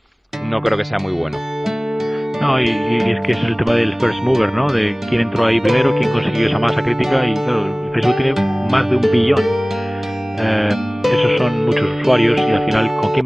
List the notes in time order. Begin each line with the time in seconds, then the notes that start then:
0.33 D3
0.66 D4
0.99 F#4
1.33 A4
1.66 A3
2.00 F#4
2.34 D4
2.66 A4
3.00 G2
3.33 A#3
3.67 D4
4.00 A#4
4.35 G3
4.69 D4
5.02 A#3
5.36 A#4
5.65 D3 B4 C5
5.69 A4
6.03 F#4 A4
6.35 D4
6.68 A4
7.04 D4 F#4
7.36 A4
8.03 D4 G4
8.36 G2 G4
8.48 F#4
8.69 D4
9.03 A#3 A4
9.36 G4 A#4
9.70 A#3
10.03 G4
10.37 D4
10.70 A#3
11.04 D3 A4 B4
11.38 F#4 A4
11.72 D4
12.04 A4
12.37 D4 F#4
12.71 A4
13.03 F#4